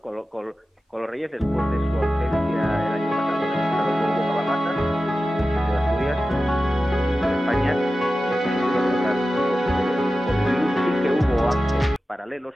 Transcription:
1.40 C#2 E3 G#3 C#4 G#4 E5 G#5
1.58 C#4
2.02 G#4
2.31 E2 E3 G#3 E4
2.35 C#4
2.63 G#1 G#4
3.11 C#5
3.42 G#4
3.54 E3 G#3 C#4
3.72 F#4
3.84 E3 G#3 C#4
4.03 G#4
4.47 C#4
4.75 E2 E3 G#3 G#4
4.79 C#4
5.08 G#4
5.39 C#2
5.56 B3
5.87 E4
6.00 C#2
6.17 G#3
6.29 C#2 F#3 B3 C#4 B4 F#5
6.33 C#4
6.48 C#4
6.92 G#4
7.21 E2 F#3 B3 E4
7.25 C#4
7.53 G#1 G#4
8.01 C#5
8.32 G#4
8.44 F#3 B3 C#4
8.62 F#4
8.74 F#3 B3
8.78 C#4
8.93 G#4
9.37 C#4
9.66 E2 F#3 B3 G#4
9.70 C#4
9.98 G#4
10.29 G#1
10.45 F#3 B3 C#4 G#4
10.76 F#3 B3 C#4 F#4
11.07 G#4
11.19 C#2 E3 G#3 G#4 E5, kick, shaker
11.23 C#4
11.38 C#4, shaker
11.51 shaker
11.69 shaker
11.82 G#4, kick, clap, shaker

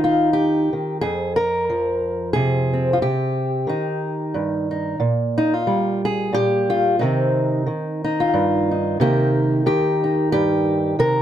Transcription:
Already playing: D#3 C4 D#4
0.04 F4
0.33 G4
0.73 D#3
1.01 F2 G#4
1.36 A#4
1.70 F3
2.33 C3 G#4
2.73 C4
2.93 F4
3.02 C3 G4
3.67 D#3 D#4
4.34 G2
4.71 D#4
5.00 A#2
5.38 D#4
5.54 F4
5.67 G3
6.05 G#4
6.33 A#2 G4
6.70 F4
6.99 C3 D#3 C4 D#4
7.66 D#3
8.04 D#4
8.20 F4
8.34 G2
8.71 D#4
9.00 C3 D#3 A#3 D#4 G4
9.66 D#3 G4
10.04 D#4
10.32 G2 G4
10.99 C3 A#4

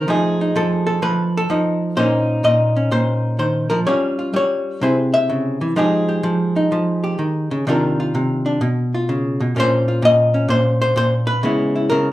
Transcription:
0.08 F3 A3 D#4 G#4
0.41 D#4
0.56 F3 A4
0.87 A4
1.02 F3 B4
1.37 A4
1.50 F3 D#4
1.97 A#2 A#3 C#4 D#4 C5
2.44 A#2 D#5
2.76 C#4
2.91 A#2 C5
3.39 D#3 C5
3.70 F3 A#4
3.87 G3 C#4 F4 C#5
4.19 F4
4.33 G3 C#5
4.81 C3 C4 E4 G#4 C5
5.14 E5
5.30 C#3
5.61 E3
5.76 F3 G#3 D#4 G4 G#4
6.09 G4
6.23 F3
6.56 D#4
6.72 F3
7.04 G4
7.19 D#3
7.51 C#3
7.67 C3 D#3 D4 F4 A#4
8.00 F4
8.15 C3
8.46 D4
8.61 B2
8.95 F4
9.09 C#3
9.40 B2
9.56 A#2 A#3 C#4 F4 C5
9.88 F4
10.02 A#2 D#5
10.34 C#4
10.48 A#2 C5
10.82 C5
10.96 A#2 C5
11.27 B4
11.43 C#3 G#3 B3 E4
11.76 E4
11.90 C#3 A#4

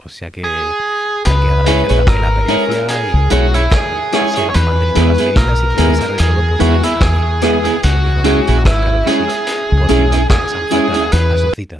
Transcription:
0.44 G#4
1.25 C#2 B4, closed hi-hat
1.66 G#3 C#4 E4 G#4 C#5, closed hi-hat
1.89 A#1 E4 G#4 C#5, closed hi-hat
2.07 G#1 A#4, kick, cross-stick, closed hi-hat
2.48 G#3 C#4 E4 G#4 C#5, closed hi-hat
2.71 closed hi-hat
2.88 G#4, closed hi-hat
3.14 C#2
3.30 B1 G#3 C#4 E4 F#4 G#4 C#5, closed hi-hat
3.53 E4 G#4 C#5, closed hi-hat
3.72 G#4, kick, cross-stick, closed hi-hat
4.12 G#3 C#4 E4 G#4 C#5, cross-stick, closed hi-hat
4.36 E4 G#4 C#5, closed hi-hat
4.50 C#5
4.54 E2 B4, closed hi-hat
4.94 E2 G#3 B3 E4 G#4, closed hi-hat
5.18 B3 E4 G#4, closed hi-hat
5.36 B1 A#4, kick, cross-stick, closed hi-hat
5.77 D#2 G#3 B3 E4 G#4, closed hi-hat
6.00 closed hi-hat
6.18 E2 G#4, closed hi-hat
6.59 E2 G#3 B3 E4 F#4 G#4, closed hi-hat
6.83 B3 E4 G#4, closed hi-hat
7.01 E2 G#4, kick, cross-stick, closed hi-hat
7.41 G#3 B3 E4 G#4, cross-stick, closed hi-hat
7.65 B3 E4 G#4, closed hi-hat
7.83 C#2 F#4, closed hi-hat
8.23 G#3 C#4 E4 G#4, closed hi-hat
8.47 A#1 C#4 E4 G#4, closed hi-hat
8.65 G#1 E4, kick, cross-stick, closed hi-hat
9.06 G#3 C#4 E4 G#4, closed hi-hat
9.29 closed hi-hat
9.47 closed hi-hat
9.72 C#2
9.88 B1 G#3 C#4 E4 G#4, closed hi-hat
10.12 C#4 E4 G#4, closed hi-hat
10.30 G#4, kick, cross-stick, closed hi-hat
10.71 G#3 C#4 E4 G#4, closed hi-hat
10.94 C#4 E4 G#4, closed hi-hat
11.12 E2 B4, closed hi-hat

